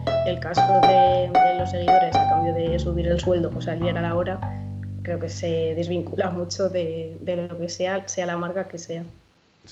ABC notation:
X:1
M:4/4
L:1/8
Q:1/4=96
K:G
V:1 name="Five-string banjo"
e2 g g2 f2 f | g6 z2 | z8 | z8 |]
V:2 name="Fingered electric bass" clef=bass
E,,,2 B,,,2 E,,, z F,,, z | G,,,2 D,,2 G,,, B,,, A,,, G,,, | G,,,8- | G,,,8 |]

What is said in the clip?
El caso de, los seguidores a cambio de subir el sueldo o salir a la hora, creo que se desvincula mucho de, lo que sea, sea la marca que sea.